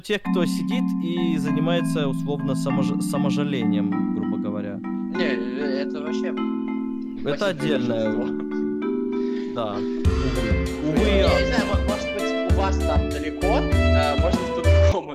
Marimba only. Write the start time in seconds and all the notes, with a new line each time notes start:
0.25 F#3 A3 C4
0.71 F#3 A3 C4
1.17 F#3 A3 C4
1.47 E3 A3 C4
1.78 E3 A3 C4
2.39 E3 A3 C4
2.70 F#3 A3 D4
3.16 F#3 A3 D4
3.62 F#3 A3 D4
3.92 G3 B3 E4
4.23 G3 B3 E4
4.84 G3 B3 E4
5.15 A3 C4 F#4
5.61 A3 C4 F#4
6.07 A3 C4 F#4
6.37 A3 C4 E4
6.68 A3 C4 E4
7.59 A3 D4 F#4
8.05 A3 D4 F#4
8.51 A3 D4 F#4
8.82 B3 E4 G4
9.12 B3 E4 G4
9.74 B3 E4 G4
10.04 C4 F#4 A4
10.50 C4 F#4 A4
10.96 C4 F#4 A4
11.27 C4 E4 A4
12.19 C4 E4 A4
12.49 D4 F#4 A4
12.95 D4 F#4 A4
13.41 D4 F#4 A4
13.72 B3 E4 G4
14.63 B3 E4 G4